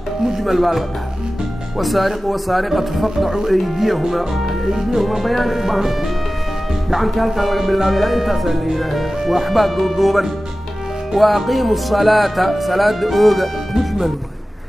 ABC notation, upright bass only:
X:1
M:4/4
L:1/8
Q:1/4=136
K:Eb
V:1 name="Upright bass" clef=bass
E,,3 C,,3 B,,,2 | B,,, z3 E,, E,, E,, z | z3 C,,3 B,,,2- | B,,,3 E,,3 E,,2- |
E,,3 C,,3 B,,,2- | B,,,3 E,,3 E,,2- | E,,3 C,,3 B,,,2- | B,,,3 E,,3 E,,2 |]